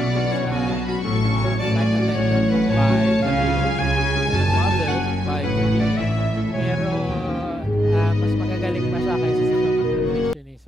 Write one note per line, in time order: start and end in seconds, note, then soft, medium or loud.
0.00 0.44 B1 medium
0.00 0.45 B2 medium
0.00 1.07 B2 medium
0.00 0.68 F#3 soft
0.00 0.32 B3 soft
0.00 0.13 D4 soft
0.00 0.32 D5 medium
0.00 0.34 D5 medium
0.00 0.50 F#5 medium
0.14 0.21 C#4 soft
0.14 0.50 D4 soft
0.14 0.21 F#4 soft
0.31 0.87 B3 soft
0.31 0.39 C#4 soft
0.31 0.38 F#4 soft
0.31 0.52 C#5 medium
0.31 0.51 C#5 medium
0.49 0.98 B1 medium
0.49 0.99 B2 medium
0.49 0.57 C#4 medium
0.49 1.07 D4 soft
0.49 1.04 F#4 medium
0.49 0.58 F#4 medium
0.49 1.04 F#4 medium
0.49 0.68 G#5 medium
0.67 1.78 F#3 soft
0.67 0.75 C#4 soft
0.67 0.75 F#4 soft
0.67 0.87 A5 medium
0.86 1.07 B3 soft
0.86 0.94 C#4 medium
0.86 0.94 F#4 soft
0.86 1.05 B5 medium
1.02 1.53 A1 medium
1.02 1.54 A2 medium
1.02 2.14 A2 medium
1.02 1.11 C#4 medium
1.02 1.12 F#4 medium
1.02 1.41 A4 medium
1.02 1.42 A4 medium
1.02 1.57 C#6 medium
1.24 1.31 C#4 soft
1.24 1.31 F#4 soft
1.42 1.95 A3 soft
1.42 1.50 C#4 soft
1.42 1.50 F#4 medium
1.42 1.49 C#5 medium
1.42 1.59 C#5 medium
1.59 2.08 A1 medium
1.59 2.09 A2 medium
1.59 1.68 C#4 medium
1.59 1.68 F#4 medium
1.59 2.13 D5 medium
1.59 1.78 A5 medium
1.76 2.87 F#3 soft
1.76 1.85 C#4 medium
1.76 1.85 F#4 medium
1.76 1.95 G#5 medium
1.96 2.50 A3 soft
1.96 2.04 C#4 medium
1.96 2.04 F#4 medium
1.96 2.70 F#5 medium
2.14 2.63 A1 medium
2.14 2.63 A2 medium
2.14 3.25 A2 medium
2.14 2.23 C#4 medium
2.14 2.23 F#4 medium
2.14 2.50 C#5 medium
2.14 2.52 C#5 medium
2.33 2.40 C#4 medium
2.33 2.68 C#4 medium
2.33 2.41 F#4 medium
2.51 3.04 A3 soft
2.51 2.59 C#4 medium
2.51 2.59 F#4 medium
2.51 2.69 B4 medium
2.51 2.70 B4 medium
2.69 3.17 A1 medium
2.69 3.18 A2 medium
2.69 3.95 C#4 soft
2.69 2.78 C#4 medium
2.69 2.77 F#4 medium
2.69 3.23 C#5 medium
2.69 3.22 C#5 loud
2.69 3.24 A5 medium
2.88 3.25 F#3 medium
2.88 2.95 C#4 medium
2.88 2.95 F#4 medium
3.06 3.25 A3 soft
3.06 3.13 C#4 medium
3.06 3.13 F#4 medium
3.21 3.72 C#2 medium
3.21 3.72 C#3 medium
3.21 4.35 C#3 medium
3.21 3.31 C#4 medium
3.21 3.31 G#4 medium
3.21 3.77 F5 medium
3.21 3.80 F5 loud
3.21 5.38 G#5 medium
3.42 3.49 C#4 medium
3.42 3.78 F4 medium
3.42 3.50 G#4 medium
3.61 4.13 G#3 soft
3.61 3.68 C#4 medium
3.61 3.68 G#4 medium
3.78 4.26 C#2 medium
3.78 4.27 C#3 medium
3.78 3.86 C#4 medium
3.78 4.35 F4 medium
3.78 3.86 G#4 medium
3.78 4.33 G#5 medium
3.78 4.35 G#5 loud
3.97 4.50 C#4 medium
3.97 4.04 C#4 medium
3.97 4.04 G#4 medium
4.15 4.34 G#3 soft
4.15 4.22 C#4 medium
4.15 4.22 G#4 medium
4.32 4.81 F#1 medium
4.32 5.44 F#2 medium
4.32 4.81 F#2 medium
4.32 4.84 F#2 medium
4.32 4.40 C#4 medium
4.32 4.40 F#4 medium
4.32 4.87 A5 medium
4.32 4.89 A5 loud
4.51 4.87 C#4 medium
4.51 4.59 C#4 medium
4.51 4.58 F#4 medium
4.69 5.23 C#3 soft
4.69 4.77 C#4 medium
4.69 4.77 F#4 medium
4.87 5.36 F#1 medium
4.87 5.36 F#2 medium
4.87 4.95 C#4 medium
4.87 5.60 C#4 medium
4.87 4.95 F#4 medium
4.87 4.95 F#5 medium
4.87 5.06 F#5 medium
5.06 6.16 A3 soft
5.06 5.13 C#4 soft
5.06 5.13 F#4 soft
5.24 5.44 C#3 soft
5.24 5.32 C#4 medium
5.24 5.32 F#4 medium
5.41 5.91 A1 medium
5.41 5.91 A2 medium
5.41 6.55 A2 medium
5.41 5.50 C#4 medium
5.41 5.50 E4 medium
5.41 5.76 B4 medium
5.41 5.77 B4 medium
5.41 5.97 F#5 medium
5.61 5.68 C#4 medium
5.61 5.97 C#4 soft
5.61 5.68 E4 soft
5.79 6.34 E3 soft
5.79 5.87 C#4 medium
5.79 5.86 E4 soft
5.79 5.99 D5 medium
5.79 5.98 D5 medium
5.97 6.47 A1 medium
5.97 6.47 A2 medium
5.97 6.55 C#4 soft
5.97 6.05 C#4 soft
5.97 6.06 E4 medium
5.97 6.34 E5 medium
5.97 6.54 E5 medium
6.17 6.55 A3 soft
6.17 6.25 C#4 soft
6.17 6.25 E4 soft
6.35 6.52 E3 soft
6.35 6.43 C#4 soft
6.35 6.43 E4 soft
6.35 6.53 A4 medium
6.35 6.54 A4 soft
6.53 7.03 E1 medium
6.53 7.03 E2 medium
6.53 7.11 E3 soft
6.53 6.62 G#3 soft
6.53 6.61 E4 soft
6.53 6.90 C#5 medium
6.53 6.94 C#5 medium
6.53 7.09 G#5 medium
6.72 6.81 G#3 soft
6.72 6.89 B3 soft
6.72 6.81 E4 soft
6.90 6.99 G#3 soft
6.90 7.11 B3 soft
6.90 6.99 E4 soft
6.90 7.11 B4 soft
6.90 7.10 B4 soft
6.90 7.12 B4 medium
7.09 7.58 D#2 soft
7.09 7.59 D#2 soft
7.09 7.67 D#3 soft
7.09 7.18 A#3 soft
7.09 7.17 C#4 soft
7.09 7.66 G4 soft
7.09 7.37 G5 soft
7.28 7.35 A#3 soft
7.28 7.36 C#4 soft
7.28 7.45 D#4 soft
7.46 7.54 A#3 soft
7.46 7.54 C#4 soft
7.46 7.91 D#4 soft
7.46 7.67 C#5 soft
7.64 8.13 G#1 soft
7.64 8.16 G#2 soft
7.64 8.77 G#2 soft
7.64 8.14 G#2 medium
7.64 7.99 G#4 medium
7.74 8.77 D#3 soft
7.81 8.64 B3 soft
7.81 8.38 B3 soft
7.81 8.36 B4 soft
7.81 8.36 D#5 soft
7.92 8.10 D#4 soft
8.00 8.20 C#4 medium
8.00 8.46 B4 soft
8.11 8.55 D#4 soft
8.19 8.69 G#1 soft
8.19 8.69 G#2 medium
8.19 8.57 D#4 soft
8.19 8.37 D#5 soft
8.29 9.38 B5 soft
8.37 8.75 B3 soft
8.37 8.73 B4 soft
8.37 8.73 D#5 soft
8.37 9.29 D#5 soft
8.48 9.10 B4 soft
8.55 9.01 D#4 soft
8.55 8.75 F4 medium
8.65 8.92 B3 soft
8.74 9.23 B1 medium
8.74 9.86 B2 soft
8.74 9.23 B2 medium
8.74 8.92 B3 soft
8.74 9.84 F#4 medium
8.74 8.92 B4 soft
8.74 8.91 D#5 soft
8.84 10.33 F#3 soft
8.92 9.75 B3 soft
8.92 9.47 B3 soft
8.92 9.47 B4 soft
8.92 9.47 D#5 soft
9.02 9.20 D#4 soft
9.11 9.57 B4 soft
9.21 9.66 D#4 soft
9.29 9.78 B1 soft
9.29 9.78 B2 medium
9.29 9.47 D#5 soft
9.39 9.87 B5 soft
9.48 9.84 B3 soft
9.48 9.85 B4 soft
9.48 9.86 D#5 soft
9.48 9.85 D#5 soft
9.58 9.87 B4 soft
9.67 9.87 D#4 soft
9.76 9.87 B3 soft
9.84 10.33 F#1 medium
9.84 10.33 F#2 soft
9.84 10.33 F#2 medium
9.84 10.33 A#4 medium
9.94 10.33 C#3 soft
10.02 10.33 A#3 soft
10.02 10.33 C#4 soft
10.02 10.33 C#5 soft
10.02 10.33 F#5 soft
10.13 10.33 F#4 soft
10.23 10.33 A#4 soft